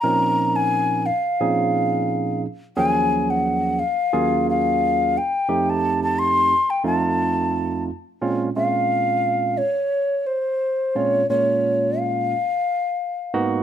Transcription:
X:1
M:4/4
L:1/16
Q:"Swing 16ths" 1/4=88
K:Fphr
V:1 name="Flute"
b3 a3 f8 z2 | a3 g3 f4 f4 =g2- | =g =a2 a c'3 g a6 z2 | [K:Bbm] z2 f6 d4 c4 |
d2 d4 f8 z2 |]
V:2 name="Tine electric piano"
[B,,F,CDEB]6 z2 [B,,F,CDEA]6 z2 | [E,,F,G,B,DA]6 z2 [E,,G,B,DFA]6 z2 | [F,,=A,CE=G]6 z2 [F,,A,CEF]6 z2 | [K:Bbm] [B,,A,CDF]2 [B,,A,CDF]6 z8 |
[B,,A,CDF]2 [B,,A,B,DF]6 z6 [A,,B,_CEG]2 |]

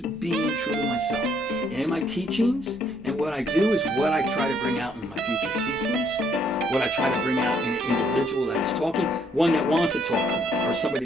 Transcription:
X:1
M:4/4
L:1/8
Q:"Swing" 1/4=153
K:Gmix
V:1 name="Electric slide guitar"
z d c f2 d c2 | z8 | z d d g2 d _B2 | z2 e B A d e d |
z g e B A B A G- | G3 z4 z | z d B e e3 z |]
V:2 name="Clean electric guitar" clef=bass
[D,A,] [D,A,] [D,B,] [D,A,] [D,A,] [D,A,] [D,B,] [D,A,] | [C,G,] [C,G,] [C,A,] [C,G,] [C,G,] [C,G,] [C,A,] [C,G,] | [G,,D,] [G,,D,] [G,,E,] [G,,D,] [C,G,] [C,G,] [C,A,] [C,G,] | [G,,D,] [G,,D,] [G,,E,] [G,,D,] [D,A,] [D,A,] [D,B,] [D,A,] |
[G,,F,B,D] z2 [G,,F,B,D] z [G,,F,B,D] z2 | [G,,F,B,D] z2 [G,,F,B,D] z [G,,F,B,D] z2 | [G,,F,B,D] z2 [G,,F,B,D] z [G,,F,B,D] z2 |]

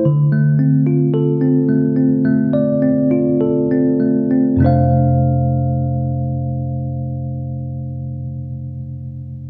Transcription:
X:1
M:4/4
L:1/16
Q:1/4=49
K:F
V:1 name="Tine electric piano"
D, A, C F A C A, C A, d C F A C A, C | [F,,C,A,Dcf]16 |]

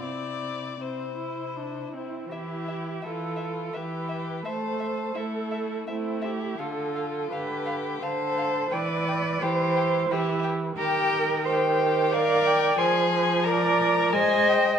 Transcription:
X:1
M:3/4
L:1/8
Q:1/4=85
K:C
V:1 name="Violin"
E2 E3 z | e e e e e e | e e e e e e | f f f f f f |
g g g g g g | [K:Cm] g2 g2 f g | a2 b2 a g |]
V:2 name="Cello"
C,4- C, E | G2 A2 B2 | c2 A2 E G | A2 B2 c2 |
d2 c2 G z | [K:Cm] B2 c2 d2 | c2 d2 e2 |]
V:3 name="Violin"
d2 c3 C | E2 F2 G2 | A2 E2 C E | F2 G2 A2 |
B2 G2 E z | [K:Cm] G2 G2 B2 | A2 B2 c2 |]
V:4 name="Viola" clef=bass
C2 C E D C | E,2 E,2 E,2 | A,2 A,2 A,2 | D,2 D,2 D,2 |
E,2 E,2 E,2 | [K:Cm] E,6 | F,4 A,2 |]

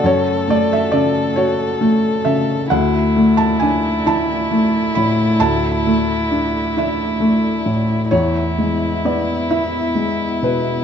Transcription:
X:1
M:6/8
L:1/16
Q:3/8=44
K:Dlyd
V:1 name="Ambient pad"
[A,FA]12 | [A,Ed]12- | [A,Ed]12 | [B,Ee]12 |]
V:2 name="Violin"
A12 | E12- | E12 | E12 |]
V:3 name="Felt piano"
c2 d e d2 c4 e2 | f3 a g2 a4 b2 | a6 e4 z2 | c4 d2 e4 B2 |]
V:4 name="Felt piano"
[F,,C,]2 A,2 C,2 F2 A,2 C,2 | D,,2 A,2 D2 E2 A,2 A,,2 | D,,2 A,2 D2 E2 A,2 A,,2 | E,,2 G,2 B,2 E2 G,2 B,,2 |]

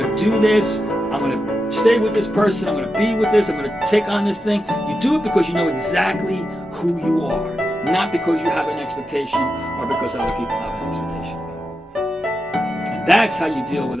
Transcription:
X:1
M:4/4
L:1/8
Q:"Swing 16ths" 1/4=103
K:D
V:1 name="Upright piano"
[A,CEG] [A,CEc] [A,CEc] [A,CEB] [A,CEB] [A,CEc] [A,CEB] [A,CEc] | z [Fd] [Ae] [Af]2 [ca]3 | [da]2 [Af] [Ge] [Fd]3 z | z [Fd] [Ge] [Af]2 [ca]3 |
[eb]2 [eb] [Bg] [ca]3 z | z [Fd] [Ae] [Af]2 [ca]3 |]
V:2 name="Upright piano" clef=bass
[C,,C,]8 | [D,F,A,] z6 z | [D,F,A,]4- [D,F,A,] [D,F,A,] z2 | [E,G,B,] z6 z |
[E,,E,C] z4 [E,,E,C] z2 | z3 [D,F,A,]4 [D,F,A,] |]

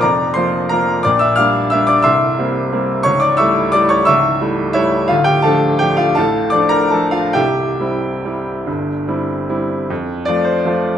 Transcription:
X:1
M:3/4
L:1/8
Q:1/4=170
K:Cdor
V:1 name="Grand piano"
[dbd']2 [cc']2 [Bb] z | [K:F] [dd'] [ee'] [fd'f']2 [ee'] [dd'] | [ec'e']6 | [^c^c'] [dd'] [ec'e']2 [dd'] [cc'] |
[e^c'e']4 [E^ce]2 | [Ff] [Gg] [Afa]2 [Gg] [Ff] | [Afa]2 [dd'] [Bb] [Aa] [Ff] | [Geg]6- |
[Geg]4 z2 | z2 d c3 |]
V:2 name="Grand piano" clef=bass
[F,,,F,,]2 [F,B,F]2 [F,B,F]2 | [K:F] [B,,,B,,]2 [G,B,D]2 [G,B,D]2 | [C,,,C,,]2 [G,B,C]2 [G,B,C]2 | [^C,,,^C,,]2 [G,A,E]2 [G,A,E]2 |
[^C,,,^C,,]2 [G,A,E]2 [G,A,]2 | [D,,,D,,]2 [F,A,D]2 [F,A,D]2 | [A,,,A,,]2 [F,A,D]2 [F,A,D]2 | [C,,,C,,]2 [G,CE]2 [G,CE]2 |
[G,,,G,,]2 [G,CE]2 [G,CE]2 | F,,2 [F,A,F]2 [F,A,F]2 |]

